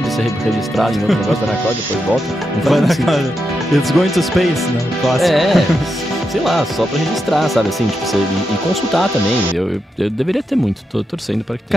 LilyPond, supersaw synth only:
\new Staff \with { instrumentName = "Supersaw synth" } { \time 4/4 \key e \minor \tempo 4 = 126 r1 | <b e' g'>8. <b e' g'>8. <b e' g'>16 r8 <b e' g'>8 r8 <b e' b'>8. | <b e' g'>8. <b e' g'>8. <b e' g'>16 r8 <b e' g'>8 r8 <b e' b'>8. | <b e' g'>8. <b e' g'>8. <b e' g'>16 r16 <b e' g'>8. <b e' g'>8. <b e' g'>16 r16 |
<b e' g'>8. <b e' g'>16 <b e' g'>8. <b e' g'>16 <b e' g'>8 <b e' g'>8 <b e' g'>8 <b e' g'>8 | }